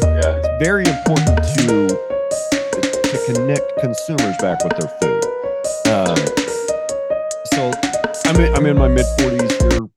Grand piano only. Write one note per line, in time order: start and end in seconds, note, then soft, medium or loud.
0.02 0.21 D#5 medium
0.23 0.42 C#5 medium
0.43 0.83 D#5 medium
0.85 1.15 F5 medium
1.16 1.26 F#5 medium
1.27 1.66 D#5 medium
1.68 1.88 A#4 loud
1.89 2.09 C5 medium
2.10 2.30 C#5 loud
2.31 2.51 D#5 medium
2.52 2.71 C#5 medium
2.73 2.92 C5 medium
2.93 3.13 C5 medium
3.14 3.34 A#4 medium
3.35 3.55 C5 medium
3.56 3.76 C#5 medium
3.77 4.16 D#5 medium
4.18 4.48 F5 medium
4.50 4.60 F#5 medium
4.60 4.99 D#5 medium
5.02 5.21 A#4 loud
5.22 5.42 B4 medium
5.43 5.63 C#5 medium
5.64 5.84 D#5 medium
5.85 6.05 C#5 medium
6.06 6.25 B4 medium
6.27 6.46 B4 medium
6.48 6.67 A#4 medium
6.68 6.88 D#5 medium
6.89 7.09 C#5 medium
7.10 7.49 D#5 medium
7.52 7.81 F5 medium
7.83 7.93 F#5 medium
7.93 8.33 D#5 medium
8.35 8.55 A#4 loud
8.56 8.76 C5 medium
8.77 8.96 C#5 loud
8.98 9.17 D#5 medium
9.18 9.38 C#5 medium
9.39 9.58 C5 medium
9.60 9.79 C5 medium